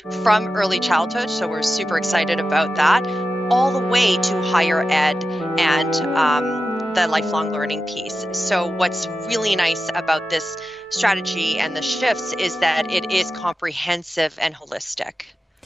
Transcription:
0.04 bassoon D3, french horn F#3, clarinet A4, oboe D5, flute F#5
0.75 french horn B3
0.97 french horn A3
1.87 french horn G3
2.76 bassoon B2, french horn F#3
5.39 bassoon G2, french horn E3, clarinet B4, oboe E5, flute G5
6.04 french horn C#4
6.24 french horn B3
6.67 french horn A3
7.14 bassoon G#2, french horn G#3, flute F5
8.07 bassoon A2, french horn F#3, clarinet A4, oboe D5, flute E5
9.04 french horn E3
9.99 oboe C#5
10.95 bassoon D2, french horn F#3, oboe D5, flute F#5
11.43 french horn A3
11.66 french horn C#4
11.89 french horn B3
12.77 french horn A3

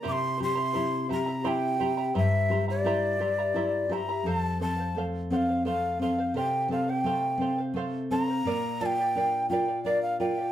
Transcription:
0.02 nylon-string guitar C3, charango E4 G4 C5 E5 A#5
0.08 quena D6
0.12 quena C6
0.38 charango E4 C5 E5 A#5, nylon-string guitar G4
0.43 quena C6
0.55 charango E4 E5 A#5
0.73 charango E4 C5 E5 A#5, nylon-string guitar E4
1.09 charango E4 C5 E5 A#5, nylon-string guitar G4, quena A#5
1.26 charango E4 E5 A#5
1.44 nylon-string guitar E4, charango E4 G4 C5 E5 A#5, quena G5
1.80 charango E4 C5 E5 A#5, nylon-string guitar G4
1.97 charango E4 E5 A#5
2.14 nylon-string guitar G2, charango E4 C5 E5 A#5, quena E5
2.50 charango E4 C5 E5 A#5, nylon-string guitar G4
2.68 charango E4 E5 A#5, quena D5
2.84 nylon-string guitar E4, charango E4 G4 C5 E5 A#5
3.19 charango E4 C5 E5 A#5, nylon-string guitar G4
3.38 charango E4 E5 A#5
3.54 nylon-string guitar E4, charango E4 C5 E5 A#5
3.89 charango E4 C5 E5 A#5, nylon-string guitar G4, quena A#5
4.09 charango E4 E5 A#5
4.24 nylon-string guitar F2, charango A4 C5 F5, quena A5
4.60 nylon-string guitar C4, charango A4 C5 F5, quena A5
4.78 charango C5 F5
4.95 nylon-string guitar A3, charango A4 C5 F5
5.30 nylon-string guitar C4, charango A4 C5 F5, quena F#5
5.36 quena F5
5.49 charango C5 F5
5.65 nylon-string guitar A3, charango A4 C5 F5, quena F5
5.99 nylon-string guitar C4, charango A4 C5 F5, quena F5
6.18 charango C5 F5
6.34 nylon-string guitar C3, charango A4 C5 F5, quena G5
6.68 nylon-string guitar C4, charango A4 C5 F5
6.72 quena F5
6.88 charango C5 F5, quena G5
7.04 nylon-string guitar A3, charango A4 C5 F5
7.38 nylon-string guitar C4, charango A4 C5
7.42 charango F5
7.58 charango C5 F5
7.74 nylon-string guitar A3, charango A4 C5 F5
8.10 nylon-string guitar C4, charango A4 C5 F5, quena A#5
8.28 charango C5 F5
8.45 nylon-string guitar A#2, charango A#4 D5 F5
8.81 nylon-string guitar F4, charango A#4 D5 F5, quena A5
8.86 quena G5
8.99 charango D5 F5
9.15 nylon-string guitar D4, charango A#4 D5 F5
9.50 nylon-string guitar F4, charango A#4 D5 F5, quena G5
9.68 charango D5 F5
9.85 nylon-string guitar D4, charango A#4 D5 F5, quena D5
10.02 quena F5
10.20 nylon-string guitar F4, charango A#4 D5 F5, quena G5
10.38 charango D5 F5

